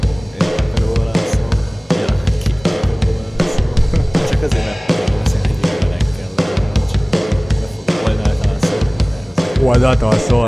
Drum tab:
CC |--------|--------|--------|x-------|
HH |o-o-o-o-|o-o-o-o-|o-o-o-o-|--o-o-o-|
SD |--o---o-|--o---o-|--o---o-|--o---o-|
BD |o--ooo-o|o--ooo-o|o--ooo-o|o--ooo-o|

CC |--------|--------|--------|
HH |o-o-o-o-|o-o-o-o-|o-o-o-o-|
SD |--o---o-|--o---o-|--o---o-|
BD |o--ooo-o|o--ooo-o|o--ooo-o|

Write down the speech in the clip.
én takaróval alszom, jelenleg két takaróval alszom. De csak azért, mert puha, nem azért, mennyire meleg kell legyen, hanem csak mert így befog, oldalt alszom, határozott. Oldalt alszol?